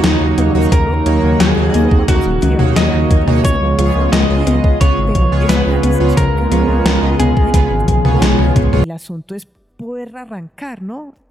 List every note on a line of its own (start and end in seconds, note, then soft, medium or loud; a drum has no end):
0.00 3.41 C#3 medium
0.00 3.41 F#3 medium
0.00 0.51 A#3 medium
0.00 3.41 A#3 medium
0.00 0.51 D#4 medium
0.00 3.41 D#4 medium
0.00 0.74 D#4 medium
0.00 0.51 F#4 medium
0.00 0.51 C#5 loud
0.00 snare loud
0.00 closed hi-hat medium
0.04 0.16 D#2 loud
0.04 0.29 F#3 medium
0.21 0.33 D#2 medium
0.38 0.50 D#2 medium
0.38 0.63 A#3 medium
0.38 closed hi-hat medium
0.55 0.67 D#2 medium
0.55 0.72 A#3 loud
0.55 0.72 D#4 loud
0.55 0.72 F#4 medium
0.55 0.72 C#5 loud
0.72 0.84 D#2 loud
0.72 0.97 C#3 medium
0.72 1.42 A#4 loud
0.72 kick loud
0.72 closed hi-hat medium
0.89 1.01 D#2 medium
1.06 1.19 D#2 loud
1.06 1.31 D#3 medium
1.06 1.53 A#3 medium
1.06 1.53 D#4 medium
1.06 1.53 F#4 medium
1.06 1.53 C#5 loud
1.06 closed hi-hat medium
1.23 1.36 D#2 medium
1.40 1.53 D#2 loud
1.40 1.73 F#3 loud
1.40 2.08 G#4 loud
1.40 snare loud
1.40 closed hi-hat medium
1.57 1.70 D#2 medium
1.57 2.04 A#3 medium
1.57 2.04 D#4 medium
1.57 2.04 F#4 medium
1.57 2.04 D#5 medium
1.74 1.87 D#2 medium
1.74 1.99 A#3 medium
1.74 closed hi-hat medium
1.91 2.04 D#2 medium
1.91 kick loud
2.08 2.21 D#2 loud
2.08 2.34 C#3 loud
2.08 2.25 A#3 medium
2.08 2.25 D#4 medium
2.08 2.25 F#4 medium
2.08 2.79 F#4 loud
2.08 2.25 A#4 medium
2.08 kick loud
2.08 snare soft
2.08 closed hi-hat medium
2.26 2.38 D#1 medium
2.42 2.55 C#2 loud
2.42 2.58 D#3 medium
2.42 closed hi-hat medium
2.59 2.72 D#2 medium
2.59 3.23 A#3 medium
2.59 3.23 D#4 medium
2.59 3.23 F#4 medium
2.59 3.23 C#5 loud
2.59 mid tom loud
2.76 2.89 D#2 loud
2.76 2.92 F#3 medium
2.76 3.44 D#5 loud
2.76 snare loud
2.76 closed hi-hat medium
2.94 3.06 D#2 medium
3.11 3.23 D#2 medium
3.11 3.36 A#3 medium
3.11 kick loud
3.11 closed hi-hat medium
3.28 3.40 D#2 medium
3.28 3.43 A#3 loud
3.28 3.43 D#4 medium
3.28 3.43 F#4 medium
3.28 3.43 C#5 loud
3.28 mid tom medium
3.45 3.57 C#2 loud
3.45 3.70 C#3 medium
3.45 8.84 C#3 medium
3.45 8.84 G#3 medium
3.45 8.84 B3 medium
3.45 8.84 F4 loud
3.45 4.12 C#5 loud
3.45 kick loud
3.45 closed hi-hat medium
3.62 3.74 C#2 medium
3.79 3.91 C#2 loud
3.79 4.04 F3 medium
3.79 4.26 B3 medium
3.79 4.26 F4 medium
3.79 4.26 G#4 medium
3.79 4.26 C#5 medium
3.79 closed hi-hat medium
3.96 4.08 C#2 medium
4.12 4.25 C#2 loud
4.12 4.38 G#3 medium
4.12 4.80 D#5 loud
4.12 snare loud
4.12 closed hi-hat medium
4.30 4.42 C#2 medium
4.30 4.77 B3 medium
4.30 4.77 F4 medium
4.30 4.77 G#4 medium
4.30 4.77 D#5 medium
4.47 4.59 C#2 medium
4.47 4.72 B3 medium
4.47 closed hi-hat medium
4.64 4.76 C#2 medium
4.64 kick loud
4.81 4.94 C#2 loud
4.81 5.06 C#3 medium
4.81 4.98 B3 medium
4.81 4.98 F4 medium
4.81 4.98 G#4 medium
4.81 4.98 B4 medium
4.81 5.45 C#5 loud
4.81 kick loud
4.81 closed hi-hat medium
4.98 5.11 G#1 medium
5.15 5.28 B1 medium
5.15 5.40 F3 medium
5.15 kick medium
5.15 closed hi-hat medium
5.32 5.45 C#2 medium
5.32 5.96 B3 medium
5.32 5.96 F4 medium
5.32 5.96 G#4 medium
5.32 5.96 C#5 loud
5.49 5.62 C#2 loud
5.49 5.82 G#3 loud
5.49 6.13 B4 loud
5.49 snare loud
5.49 closed hi-hat medium
5.67 5.79 C#2 medium
5.83 5.96 C#2 medium
5.83 6.08 B3 medium
5.83 closed hi-hat medium
6.00 6.13 C#2 medium
6.00 6.17 B3 loud
6.00 6.17 F4 medium
6.00 6.17 G#4 medium
6.00 6.17 C#5 loud
6.17 6.30 C#2 loud
6.17 6.42 C#3 loud
6.17 7.19 A#4 loud
6.17 kick loud
6.17 closed hi-hat loud
6.35 6.47 C#2 medium
6.51 6.64 C#2 medium
6.51 6.67 F3 medium
6.51 6.99 B3 medium
6.51 6.99 F4 medium
6.51 6.99 G#4 medium
6.51 6.99 C#5 medium
6.51 closed hi-hat medium
6.69 6.81 C#2 medium
6.86 6.98 C#2 loud
6.86 7.01 G#3 medium
6.86 snare loud
6.86 closed hi-hat medium
7.03 7.15 C#2 medium
7.03 7.50 B3 medium
7.03 7.50 F4 medium
7.03 7.50 G#4 medium
7.03 7.50 D#5 medium
7.19 7.32 C#2 medium
7.19 7.45 B3 medium
7.19 8.52 G#4 medium
7.19 closed hi-hat medium
7.19 mid tom medium
7.37 7.49 C#2 medium
7.37 kick loud
7.54 7.66 C#2 loud
7.54 7.79 C#3 medium
7.54 7.71 B3 medium
7.54 7.71 F4 medium
7.54 7.71 G#4 medium
7.54 7.71 B4 medium
7.54 kick loud
7.54 snare soft
7.54 closed hi-hat medium
7.71 7.83 G#1 medium
7.88 8.00 B1 medium
7.88 8.13 F3 medium
7.88 kick medium
7.88 closed hi-hat medium
7.88 high tom medium
8.05 8.17 C#2 medium
8.05 8.69 B3 medium
8.05 8.69 F4 medium
8.05 8.69 G#4 medium
8.05 8.69 C#5 loud
8.05 mid tom loud
8.22 8.34 B1 loud
8.22 8.47 G#3 medium
8.22 snare loud
8.22 closed hi-hat medium
8.22 mid tom medium
8.39 8.52 C#2 medium
8.39 mid tom medium
8.56 8.69 C#2 loud
8.56 8.81 B3 medium
8.56 kick loud
8.56 closed hi-hat medium
8.56 mid tom medium
8.73 8.84 C#2 medium
8.73 8.84 B3 loud
8.73 8.84 F4 medium
8.73 8.84 G#4 medium
8.73 8.84 C#5 loud
8.73 mid tom medium
8.73 mid tom loud